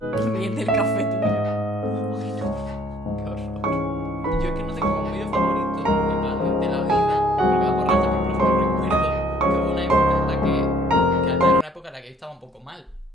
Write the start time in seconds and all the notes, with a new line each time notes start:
Already playing: B2 D#3 G#3 D#4 G#4 B4 D#5
0.13 A2 C#5
0.68 A3 C#4 E5
1.22 G#2 D#5
1.82 A3 C4
2.41 C#2 C#5
3.06 G#2
3.64 E3 G#3 C#4 C#5 C#6
4.24 E3 B4 B5
4.82 C#1 C#2 C#5 C#6
5.33 F3 G#3 C#4 C5 C6
5.85 C#1 C#2 A#4 A#5
6.40 F3 G#3 C#4
6.90 C#1 C#2 G#4 G#5
7.38 F#3 G#3 C4 F#4 F#5
7.89 C#1 C#2 C#5 C#6
8.40 F#3 G#3 C4 C5 C6
8.91 C#1 C#2 D#5 D#6
9.41 F3 G#3 C#4 C#5 C#6
9.90 C#1 C#2 C5 C6
10.42 F3 G#3 C#4
10.91 F1 F2 A#4 A#5
11.41 F3 G#3 C#4 C5 C6